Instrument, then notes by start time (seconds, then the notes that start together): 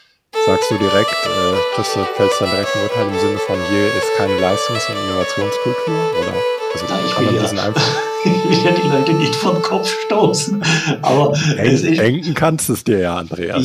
fiddle
0.34 A4
0.62 B4
0.71 C#5
0.80 D5
1.08 E5
1.26 D5
1.54 B4
1.72 G4
1.88 G4 A4
2.03 F#4 G4
2.17 B4
2.32 D5
2.45 E5
2.65 C#5
2.90 B4
3.01 G4
3.10 A4
3.36 A4
3.47 B4
3.54 C#5
4.02 A4
4.27 B4
4.38 C#5
4.49 D5
4.75 E5
4.94 D5
5.21 C#5
5.41 B4
5.87 A4
6.14 B4
6.22 C#5
6.33 B4
6.59 A4
6.70 C#5
6.79 D5
7.72 A4